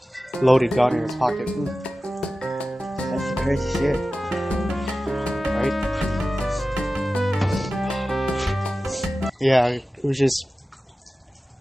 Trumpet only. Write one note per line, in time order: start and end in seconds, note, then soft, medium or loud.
3.17 3.35 C5 medium
3.36 3.45 C5 medium
3.55 4.13 A#4 medium
4.12 4.33 G#4 medium
4.32 4.71 G4 medium
4.70 4.88 F4 medium
4.88 5.08 G#4 medium
5.07 6.21 D#4 medium
6.20 6.39 D#5 medium
6.40 6.60 D5 medium
6.59 7.16 C5 medium
7.14 7.34 B4 loud
7.33 7.70 A4 loud
7.71 7.90 G4 medium
7.89 8.07 C5 medium
8.08 8.91 G4 medium
9.21 9.29 E5 medium